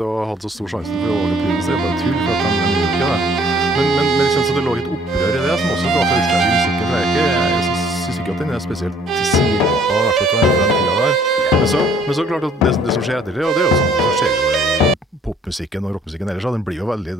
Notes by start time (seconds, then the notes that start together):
0.59 F2
0.83 D4
1.49 D#4
1.65 D#4
1.79 F4
1.92 D#4
2.03 D4
2.14 D#4
2.26 F4
2.40 G4
2.75 G#4
2.83 G4
2.93 F4
3.01 G4
3.08 F4
3.37 G4
3.75 G#4
4.96 F2
5.10 C5
5.41 D5
5.58 D#5
5.86 F5
6.02 G5
6.08 F5 G5
6.16 G#5
6.29 F5
6.40 G5
6.51 F5
6.65 F4
9.08 G4
9.33 G#4, frame drum
9.60 B4, frame drum
9.89 C5
10.16 D5
10.42 C5, frame drum
10.70 B4, frame drum
10.98 C5
11.24 C5
11.52 G#4, frame drum
11.80 frame drum
12.61 frame drum
12.89 frame drum
13.45 C5
13.71 frame drum
13.99 B4, frame drum
14.26 C5
14.54 D#5
14.80 D5, frame drum